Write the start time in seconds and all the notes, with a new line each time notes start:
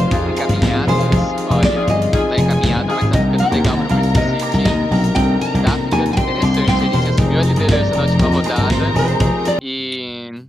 Already playing: D#3 F3 G#3 C4 D#4 F4 G4 G#4 C5 F5
0.00 muted clean electric guitar stroke, closed hi-hat
0.10 F2 F3 C4 D#4 G4 G#4, muted clean electric guitar stroke, kick, closed hi-hat
0.25 muted clean electric guitar stroke
0.37 F3 C4 D#4 G#4, closed hi-hat
0.49 G1, muted clean electric guitar stroke, closed hi-hat
0.62 G#1, muted clean electric guitar stroke, kick, snare
0.75 muted clean electric guitar stroke
0.86 E1 F3 C4 D#4 G4 G#4 C5, open hi-hat
0.99 F3 C4 D#4 G#4, closed hi-hat
1.11 F1 F3 C4 D#4 G4 G#4, kick, closed hi-hat
1.38 closed hi-hat
1.50 F1 F3 C4 D#4 G#4, closed hi-hat
1.63 D5, kick, snare
1.75 D#4 F4 G#4, muted clean electric guitar stroke
1.87 G1 F3 C4 D#4 G#4 D#5, closed hi-hat
2.02 closed hi-hat
2.12 F3 C4 D#4 F4 G#4 G#5, muted clean electric guitar stroke, kick, closed hi-hat
2.26 muted clean electric guitar stroke
2.37 F1 F3 C4 D#4 G#4, closed hi-hat
2.51 muted clean electric guitar stroke, closed hi-hat
2.64 F1, muted clean electric guitar stroke, kick, snare
2.76 G1, muted clean electric guitar stroke
2.88 F3 C4 D#4 F4 G4 G#4, open hi-hat
3.01 G#1 F3 C4 D#4 G#4, closed hi-hat
3.13 C2 C3 D#3 G3 A#3 C4 D4 D#4 G4 A#4 D#5 A#5, kick, closed hi-hat
3.38 G5, closed hi-hat
3.51 D#2 D#3 A#3 D4 G4, closed hi-hat
3.65 D#2, kick, snare
3.77 muted clean electric guitar stroke
3.89 C2 D#3 A#3 D4 A#4 F5, closed hi-hat
4.03 closed hi-hat
4.15 C3 A#3 C4 D#4 A#4 D#5, muted clean electric guitar stroke, kick, closed hi-hat
4.28 muted clean electric guitar stroke
4.39 D#3 A#3 D4 G4, closed hi-hat
4.52 C2, muted clean electric guitar stroke, closed hi-hat
4.65 D#2 D#5, muted clean electric guitar stroke, kick, snare
4.80 muted clean electric guitar stroke
4.91 B1 C3 D#3 A#3 C4 D4 D#4 G4 A#4, open hi-hat
5.04 D#3 A#3 D4 G4, closed hi-hat
5.15 C2 C3 D#3 A#3 C4 D4 D#4 G4 A4 G5, kick, closed hi-hat
5.23 A#4
5.41 A#5, muted clean electric guitar stroke, closed hi-hat
5.54 C2 D#3 A#3 D4 G4, closed hi-hat
5.67 muted clean electric guitar stroke, kick, snare
5.80 muted clean electric guitar stroke
5.91 D#2 D#3 A#3 D4 G4 G#5, closed hi-hat
6.06 closed hi-hat
6.13 G5 G#5, closed hi-hat
6.17 C3 C4 D4 D#4 G4 C5 C6, muted clean electric guitar stroke, kick
6.31 muted clean electric guitar stroke
6.42 C2 D#3 A#3 D4 G4, closed hi-hat
6.54 closed hi-hat
6.68 C2 G5, muted clean electric guitar stroke, kick, snare
6.79 D#3 A#3 D4 G4, closed hi-hat
6.93 E1 C3 D#3 A#3 C4 D4 D#4 G4 A#4 C5, open hi-hat
7.06 closed hi-hat
7.17 F1 F3 G#3 C4 D#4 G4 G#4 A#4 G5 A#5, kick, closed hi-hat
7.43 closed hi-hat
7.56 G1 G#3 C4 D#4 G#4, closed hi-hat
7.69 G1 D5, kick, snare
7.83 muted clean electric guitar stroke
7.93 F1 G#3 C4 D#4 A#4, closed hi-hat
8.08 muted clean electric guitar stroke, closed hi-hat
8.19 F2 F3 C4 D#4 G4 A#4 D#5, muted clean electric guitar stroke, kick, closed hi-hat
8.32 muted clean electric guitar stroke, snare, closed hi-hat
8.44 G#3 C4 D#4 G#4, closed hi-hat
8.56 G1, closed hi-hat
8.70 G#1 C5, muted clean electric guitar stroke, kick, snare
8.82 muted clean electric guitar stroke
8.95 E1 F3 G#3 C4 D#4 G4 G#4 C5, open hi-hat
9.08 G#3 C4 D#4 G#4, closed hi-hat
9.19 F1 F3 G#3 C4 D#4 F4 G4 G#4, kick, closed hi-hat
9.45 D5, muted clean electric guitar stroke, closed hi-hat